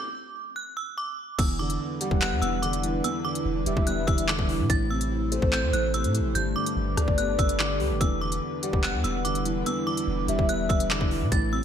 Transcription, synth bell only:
Already playing: D6
0.56 F#6
0.77 E6
0.98 D6
1.38 E6
1.59 D6
2.21 F#6
2.42 E6
2.62 D6
3.04 E6
3.25 D6
3.87 F#6
4.07 E6
4.28 D6
4.70 A6
4.91 E6
5.53 G6
5.73 F#6
5.94 E6
6.35 G6
6.56 D6
7.18 F#6
7.39 E6
7.60 D6
8.01 E6
8.21 D6
8.83 F#6
9.04 E6
9.25 D6
9.66 E6
9.87 D6
10.49 F#6
10.69 E6
10.90 D6
11.32 A6
11.53 E6

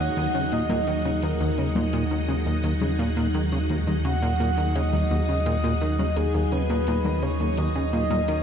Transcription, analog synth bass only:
0.17 D#2
0.35 C#3
0.52 A#2
0.70 A#2
0.87 D#3
1.05 C#3
1.23 D#2
1.40 D#2
1.58 C#3
1.76 A#2
1.93 A#2
2.11 D#3
2.28 C#3
2.46 D#2
2.64 D#2
2.81 C#3
2.99 A#2
3.17 A#2
3.35 D#3
3.52 C#3
3.70 D#2
3.87 D#2
4.05 C#3
4.22 A#2
4.40 A#2
4.57 D#3
4.76 C#3
4.93 D#2
5.11 D#2
5.29 C#3
5.46 A#2
5.64 A#2
5.81 D#3
5.99 C#3
6.17 D#2
6.34 D#2
6.52 C#3
6.70 A#2
6.88 A#2
7.05 D#3
7.23 C#3
7.40 D#2
7.58 D#2
7.75 C#3
7.93 A#2
8.10 A#2
8.28 D#3

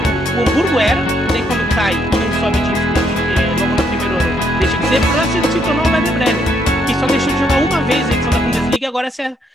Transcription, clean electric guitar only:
0.02 F#3 C#4 F#4 A4 C#5
0.24 F#3 C#4 F#4 A4 C#5
0.44 F#3 C#4 F#4 A4 C#5
0.63 F#3 C#4 F#4 A4 C#5
0.85 F#3 C#4 F#4 A4 C#5
1.05 F#3 C#4 F#4 A4 C#5
1.27 F#3 C#4 F#4 A4 C#5
1.49 E3 G#3 B3 E4 G#4
1.68 E3 G#3 B3 E4 G#4
1.90 E3 G#3 B3 E4 G#4
2.11 E3 G#3 B3 E4 G#4
2.30 E3 G#3 B3 E4 G#4
2.53 E3 G#3 B3 E4 G#4
2.72 E3 G#3 B3 E4 G#4
2.93 E3 G#3 B3 E4 G#4
3.14 E3 G#3 B3 E4 G#4
3.34 E3 G#3 B3 E4 G#4
3.55 E3 G#3 B3 E4 G#4
3.75 E3 G#3 B3 E4 G#4
3.97 E3 G#3 B3 E4 G#4
4.16 E3 G#3 B3 E4 G#4
4.37 E3 G#3 B3 E4 G#4
4.60 E3 G#3 B3 E4 G#4
4.79 E3 G#3 B3 E4 G#4
4.99 A3 B3 E4 A4 C#5
5.41 A3 B3 E4 A4 C#5
5.62 A3 B3 E4 A4 C#5
5.84 A3 B3 E4 A4 C#5
6.26 A3 B3 E4 A4 C#5
6.45 A3 B3 E4 A4 C#5
6.65 F#3 C#4 F#4 A4 C#5
7.06 F#3 C#4 F#4 A4 C#5
7.27 F#3 C#4 F#4 A4 C#5
7.49 F#3 C#4 F#4 A4 C#5
7.89 F#3 C#4 F#4 A4 C#5
8.09 E3 G#3 B3 E4 G#4
8.30 E3 G#3 B3 E4 G#4
8.72 E3 G#3

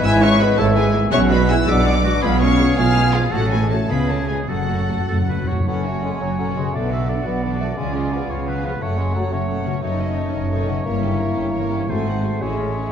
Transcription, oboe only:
Already playing: B4
0.58 E5
1.11 F#5
1.68 E5
1.87 D5
2.05 F#4
2.22 G#4
3.32 A4
3.89 G#4
4.48 A4
5.08 A4
5.29 B4
5.47 C#5
5.68 C#5
6.76 D5
6.92 E5
7.09 D5
8.31 C#5
8.48 B4
8.66 B4
8.82 C#5
9.33 C#5
9.83 C#5
11.89 C5
12.41 C#5

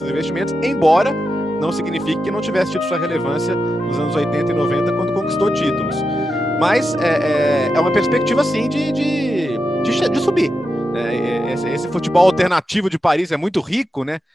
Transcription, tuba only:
Already playing: D#2
0.89 G#1
3.07 A#1
5.20 D#2
6.26 G1
7.34 G#1
9.50 G#1
10.63 A#1
11.88 D#2

